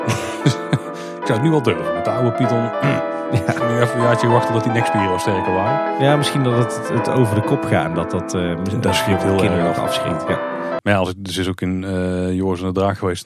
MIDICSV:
0, 0, Header, 1, 2, 480
1, 0, Start_track
1, 0, Key_signature, 0, "minor"
1, 0, Tempo, 409836
1, 36, Time_signature, 3, 2, 24, 8
1, 2440, Tempo, 392157
1, 5800, Tempo, 422535
1, 7240, Tempo, 449438
1, 8680, Tempo, 481155
1, 11080, Tempo, 442804
1, 12098, End_track
2, 0, Start_track
2, 0, Title_t, "Grand piano"
2, 0, Program_c, 0, 0
2, 0, Note_on_c, 0, 71, 89
2, 11, Note_on_c, 0, 65, 62
2, 17, Note_on_c, 0, 62, 64
2, 33, Note_on_c, 0, 45, 66
2, 234, Control_c, 0, 64, 127
2, 460, Note_off_c, 0, 65, 0
2, 463, Note_off_c, 0, 62, 0
2, 476, Note_on_c, 0, 69, 79
2, 487, Note_off_c, 0, 71, 0
2, 489, Note_on_c, 0, 65, 57
2, 490, Note_off_c, 0, 45, 0
2, 491, Note_on_c, 0, 62, 62
2, 503, Note_on_c, 0, 53, 50
2, 509, Note_on_c, 0, 59, 49
2, 958, Note_off_c, 0, 53, 0
2, 961, Note_off_c, 0, 59, 0
2, 997, Note_on_c, 0, 53, 50
2, 998, Note_off_c, 0, 62, 0
2, 1001, Note_on_c, 0, 59, 51
2, 1015, Note_on_c, 0, 62, 54
2, 1023, Control_c, 0, 64, 0
2, 1416, Note_off_c, 0, 65, 0
2, 1420, Note_off_c, 0, 53, 0
2, 1422, Note_off_c, 0, 59, 0
2, 1430, Note_off_c, 0, 62, 0
2, 1430, Note_on_c, 0, 71, 94
2, 1445, Note_on_c, 0, 68, 66
2, 1449, Note_on_c, 0, 65, 69
2, 1457, Note_off_c, 0, 69, 0
2, 1460, Note_on_c, 0, 44, 70
2, 1667, Control_c, 0, 64, 127
2, 1932, Note_off_c, 0, 44, 0
2, 1954, Note_on_c, 0, 62, 61
2, 1955, Note_on_c, 0, 53, 54
2, 1956, Note_on_c, 0, 59, 53
2, 1966, Control_c, 0, 64, 0
2, 2021, Note_off_c, 0, 68, 0
2, 2024, Note_off_c, 0, 65, 0
2, 2049, Note_on_c, 0, 72, 72
2, 2058, Note_off_c, 0, 71, 0
2, 2171, Note_on_c, 0, 74, 105
2, 2188, Note_off_c, 0, 72, 0
2, 2290, Note_on_c, 0, 77, 88
2, 2307, Note_off_c, 0, 74, 0
2, 2393, Note_off_c, 0, 62, 0
2, 2394, Note_off_c, 0, 53, 0
2, 2394, Note_off_c, 0, 59, 0
2, 2410, Note_on_c, 0, 76, 100
2, 2423, Note_off_c, 0, 77, 0
2, 2438, Note_on_c, 0, 53, 52
2, 2444, Note_on_c, 0, 59, 50
2, 2453, Note_on_c, 0, 62, 63
2, 2766, Note_on_c, 0, 77, 93
2, 2772, Note_off_c, 0, 76, 0
2, 2854, Note_off_c, 0, 53, 0
2, 2857, Note_off_c, 0, 59, 0
2, 2860, Note_on_c, 0, 76, 104
2, 2862, Note_off_c, 0, 62, 0
2, 2871, Note_on_c, 0, 71, 79
2, 2877, Note_on_c, 0, 68, 84
2, 2890, Note_off_c, 0, 77, 0
2, 2891, Note_on_c, 0, 44, 73
2, 3119, Control_c, 0, 64, 127
2, 3214, Note_off_c, 0, 71, 0
2, 3217, Note_off_c, 0, 68, 0
2, 3234, Note_off_c, 0, 76, 0
2, 3234, Note_on_c, 0, 74, 93
2, 3348, Note_on_c, 0, 76, 102
2, 3358, Note_on_c, 0, 71, 74
2, 3359, Note_off_c, 0, 44, 0
2, 3360, Note_on_c, 0, 68, 72
2, 3369, Note_off_c, 0, 74, 0
2, 3371, Note_on_c, 0, 52, 58
2, 3379, Note_on_c, 0, 62, 70
2, 3382, Note_on_c, 0, 59, 58
2, 3816, Note_off_c, 0, 52, 0
2, 3820, Note_off_c, 0, 62, 0
2, 3821, Note_off_c, 0, 59, 0
2, 3871, Note_on_c, 0, 52, 58
2, 3881, Note_on_c, 0, 59, 56
2, 3882, Note_on_c, 0, 62, 60
2, 3885, Control_c, 0, 64, 0
2, 4285, Note_off_c, 0, 71, 0
2, 4286, Note_off_c, 0, 68, 0
2, 4298, Note_off_c, 0, 52, 0
2, 4298, Note_on_c, 0, 74, 124
2, 4303, Note_off_c, 0, 59, 0
2, 4304, Note_off_c, 0, 62, 0
2, 4307, Note_on_c, 0, 69, 88
2, 4322, Note_on_c, 0, 45, 83
2, 4329, Note_off_c, 0, 76, 0
2, 4547, Control_c, 0, 64, 127
2, 4653, Note_on_c, 0, 76, 87
2, 4660, Note_off_c, 0, 69, 0
2, 4683, Note_off_c, 0, 74, 0
2, 4787, Note_off_c, 0, 76, 0
2, 4787, Note_on_c, 0, 84, 109
2, 4804, Note_on_c, 0, 81, 79
2, 4805, Note_on_c, 0, 76, 90
2, 4806, Note_off_c, 0, 45, 0
2, 4816, Note_on_c, 0, 52, 70
2, 4824, Note_on_c, 0, 57, 67
2, 4829, Note_on_c, 0, 60, 66
2, 5034, Note_on_c, 0, 83, 93
2, 5052, Note_off_c, 0, 76, 0
2, 5052, Note_off_c, 0, 81, 0
2, 5062, Note_off_c, 0, 84, 0
2, 5149, Note_on_c, 0, 81, 123
2, 5165, Note_on_c, 0, 72, 93
2, 5168, Note_on_c, 0, 76, 92
2, 5181, Note_off_c, 0, 83, 0
2, 5269, Note_off_c, 0, 52, 0
2, 5273, Note_off_c, 0, 57, 0
2, 5275, Note_off_c, 0, 60, 0
2, 5293, Note_on_c, 0, 52, 61
2, 5309, Note_on_c, 0, 57, 64
2, 5311, Note_on_c, 0, 60, 71
2, 5343, Control_c, 0, 64, 0
2, 5624, Note_off_c, 0, 72, 0
2, 5626, Note_off_c, 0, 76, 0
2, 5637, Note_on_c, 0, 79, 105
2, 5651, Note_off_c, 0, 81, 0
2, 5734, Note_off_c, 0, 52, 0
2, 5743, Note_off_c, 0, 57, 0
2, 5744, Note_off_c, 0, 60, 0
2, 5763, Note_on_c, 0, 80, 127
2, 5771, Note_on_c, 0, 71, 93
2, 5778, Note_off_c, 0, 79, 0
2, 5781, Note_on_c, 0, 76, 93
2, 5786, Note_on_c, 0, 40, 76
2, 5977, Note_on_c, 0, 83, 124
2, 6002, Note_off_c, 0, 71, 0
2, 6007, Note_off_c, 0, 76, 0
2, 6015, Note_off_c, 0, 80, 0
2, 6020, Control_c, 0, 64, 127
2, 6261, Note_off_c, 0, 40, 0
2, 6272, Note_on_c, 0, 52, 67
2, 6275, Note_on_c, 0, 56, 64
2, 6279, Note_on_c, 0, 59, 69
2, 6381, Note_off_c, 0, 83, 0
2, 6384, Note_on_c, 0, 81, 82
2, 6502, Note_on_c, 0, 80, 113
2, 6520, Note_off_c, 0, 81, 0
2, 6721, Note_off_c, 0, 52, 0
2, 6723, Note_off_c, 0, 56, 0
2, 6725, Note_off_c, 0, 59, 0
2, 6744, Note_on_c, 0, 76, 108
2, 6756, Note_on_c, 0, 68, 93
2, 6756, Note_on_c, 0, 71, 92
2, 6757, Note_off_c, 0, 80, 0
2, 6763, Note_on_c, 0, 52, 63
2, 6766, Note_on_c, 0, 56, 60
2, 6773, Note_on_c, 0, 59, 62
2, 6781, Control_c, 0, 64, 0
2, 6957, Note_off_c, 0, 68, 0
2, 6974, Note_on_c, 0, 68, 101
2, 6982, Note_off_c, 0, 71, 0
2, 6994, Note_off_c, 0, 76, 0
2, 7191, Note_off_c, 0, 52, 0
2, 7192, Note_off_c, 0, 56, 0
2, 7195, Note_off_c, 0, 59, 0
2, 7221, Note_on_c, 0, 69, 101
2, 7223, Note_off_c, 0, 68, 0
2, 7230, Note_on_c, 0, 65, 78
2, 7232, Note_on_c, 0, 60, 77
2, 7238, Note_on_c, 0, 41, 77
2, 7240, Note_on_c, 0, 48, 56
2, 7250, Note_on_c, 0, 57, 62
2, 7451, Control_c, 0, 64, 127
2, 7657, Note_off_c, 0, 48, 0
2, 7663, Note_off_c, 0, 57, 0
2, 7663, Note_off_c, 0, 65, 0
2, 7664, Note_off_c, 0, 60, 0
2, 7674, Note_off_c, 0, 69, 0
2, 7679, Note_on_c, 0, 74, 103
2, 7686, Note_off_c, 0, 41, 0
2, 7690, Note_on_c, 0, 69, 68
2, 7707, Note_on_c, 0, 40, 63
2, 7708, Note_on_c, 0, 52, 45
2, 7711, Note_on_c, 0, 57, 51
2, 7717, Control_c, 0, 64, 0
2, 7719, Note_on_c, 0, 60, 52
2, 7936, Control_c, 0, 64, 127
2, 8038, Note_off_c, 0, 69, 0
2, 8046, Note_on_c, 0, 72, 85
2, 8058, Note_off_c, 0, 74, 0
2, 8151, Note_off_c, 0, 52, 0
2, 8152, Note_off_c, 0, 57, 0
2, 8156, Note_off_c, 0, 60, 0
2, 8168, Note_on_c, 0, 71, 96
2, 8178, Note_off_c, 0, 40, 0
2, 8178, Note_off_c, 0, 72, 0
2, 8178, Note_on_c, 0, 68, 64
2, 8186, Note_on_c, 0, 64, 68
2, 8195, Note_on_c, 0, 40, 67
2, 8197, Note_on_c, 0, 52, 49
2, 8199, Note_on_c, 0, 56, 52
2, 8205, Control_c, 0, 64, 0
2, 8210, Note_on_c, 0, 59, 54
2, 8376, Control_c, 0, 64, 127
2, 8524, Note_off_c, 0, 68, 0
2, 8528, Note_off_c, 0, 64, 0
2, 8537, Note_on_c, 0, 72, 69
2, 8545, Note_off_c, 0, 71, 0
2, 8641, Note_off_c, 0, 52, 0
2, 8642, Note_off_c, 0, 56, 0
2, 8647, Note_off_c, 0, 59, 0
2, 8664, Note_on_c, 0, 71, 96
2, 8668, Note_off_c, 0, 40, 0
2, 8671, Note_off_c, 0, 72, 0
2, 8676, Note_on_c, 0, 64, 67
2, 8689, Note_on_c, 0, 45, 67
2, 8695, Control_c, 0, 64, 0
2, 8887, Control_c, 0, 64, 127
2, 9129, Note_off_c, 0, 64, 0
2, 9153, Note_on_c, 0, 69, 58
2, 9155, Note_off_c, 0, 45, 0
2, 9158, Note_off_c, 0, 71, 0
2, 9166, Note_on_c, 0, 64, 46
2, 9167, Note_on_c, 0, 60, 48
2, 9170, Note_on_c, 0, 52, 56
2, 9177, Note_on_c, 0, 57, 51
2, 9619, Note_off_c, 0, 52, 0
2, 9623, Note_off_c, 0, 57, 0
2, 9667, Control_c, 0, 64, 0
2, 9671, Note_off_c, 0, 60, 0
2, 9680, Note_on_c, 0, 52, 46
2, 9682, Note_on_c, 0, 57, 47
2, 9686, Note_on_c, 0, 60, 54
2, 9855, Note_off_c, 0, 64, 0
2, 9888, Note_off_c, 0, 69, 0
2, 10100, Note_off_c, 0, 52, 0
2, 10101, Note_off_c, 0, 57, 0
2, 10103, Note_off_c, 0, 60, 0
2, 10113, Note_on_c, 0, 81, 100
2, 10123, Note_on_c, 0, 76, 87
2, 10134, Note_on_c, 0, 48, 66
2, 10136, Note_on_c, 0, 36, 68
2, 10344, Note_off_c, 0, 76, 0
2, 10351, Note_on_c, 0, 79, 93
2, 10356, Note_off_c, 0, 81, 0
2, 10359, Note_off_c, 0, 48, 0
2, 10360, Note_off_c, 0, 36, 0
2, 10361, Control_c, 0, 64, 127
2, 10364, Note_on_c, 0, 76, 64
2, 10378, Note_on_c, 0, 52, 58
2, 10382, Note_on_c, 0, 55, 52
2, 10382, Note_on_c, 0, 60, 59
2, 10591, Note_off_c, 0, 52, 0
2, 10593, Note_off_c, 0, 55, 0
2, 10593, Note_off_c, 0, 60, 0
2, 10615, Note_on_c, 0, 48, 59
2, 10616, Note_on_c, 0, 36, 58
2, 10617, Control_c, 0, 64, 0
2, 10692, Note_off_c, 0, 76, 0
2, 10706, Note_on_c, 0, 76, 79
2, 10723, Note_off_c, 0, 79, 0
2, 10835, Note_on_c, 0, 77, 99
2, 10838, Note_off_c, 0, 76, 0
2, 10845, Note_on_c, 0, 74, 80
2, 10846, Note_off_c, 0, 48, 0
2, 10847, Note_off_c, 0, 36, 0
2, 10852, Note_on_c, 0, 52, 58
2, 10863, Note_on_c, 0, 55, 55
2, 10865, Note_on_c, 0, 60, 63
2, 11059, Note_off_c, 0, 52, 0
2, 11062, Note_off_c, 0, 74, 0
2, 11065, Note_off_c, 0, 55, 0
2, 11066, Note_off_c, 0, 60, 0
2, 11073, Note_off_c, 0, 77, 0
2, 11073, Note_on_c, 0, 76, 98
2, 11086, Note_on_c, 0, 72, 81
2, 11093, Note_on_c, 0, 48, 62
2, 11098, Note_on_c, 0, 36, 65
2, 11320, Note_off_c, 0, 48, 0
2, 11322, Note_off_c, 0, 36, 0
2, 11337, Note_on_c, 0, 52, 54
2, 11342, Note_on_c, 0, 60, 56
2, 11343, Note_on_c, 0, 55, 54
2, 11523, Note_off_c, 0, 72, 0
2, 11532, Note_on_c, 0, 74, 97
2, 11539, Note_off_c, 0, 52, 0
2, 11540, Note_on_c, 0, 71, 75
2, 11542, Note_off_c, 0, 60, 0
2, 11543, Note_off_c, 0, 55, 0
2, 11549, Note_off_c, 0, 76, 0
2, 11559, Note_on_c, 0, 36, 69
2, 11559, Note_on_c, 0, 48, 75
2, 11755, Control_c, 0, 64, 127
2, 11785, Note_off_c, 0, 36, 0
2, 11785, Note_off_c, 0, 48, 0
2, 11796, Note_on_c, 0, 53, 57
2, 11802, Note_on_c, 0, 55, 55
2, 11805, Note_on_c, 0, 59, 61
2, 11996, Note_off_c, 0, 71, 0
2, 12016, Note_off_c, 0, 53, 0
2, 12019, Note_off_c, 0, 55, 0
2, 12020, Note_off_c, 0, 59, 0
2, 12020, Note_on_c, 0, 76, 95
2, 12026, Note_off_c, 0, 74, 0
2, 12029, Note_on_c, 0, 72, 68
2, 12040, Note_on_c, 0, 48, 61
2, 12046, Note_on_c, 0, 36, 60
2, 12053, Control_c, 0, 64, 0
2, 12098, Note_off_c, 0, 36, 0
2, 12098, Note_off_c, 0, 48, 0
2, 12098, Note_off_c, 0, 72, 0
2, 12098, Note_off_c, 0, 76, 0
2, 12098, End_track
0, 0, End_of_file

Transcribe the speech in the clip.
ik zou het nu wel durven. Met de oude Python, ja. nog even een jaartje wachten dat die nekspieren wat sterker waren. Ja, misschien dat het, het over de kop gaat. Dat dat, uh, dat heel kinderen nog afschrikt. Ja. Maar ja, als ik, dus is ook in uh, Joris en de Draag geweest.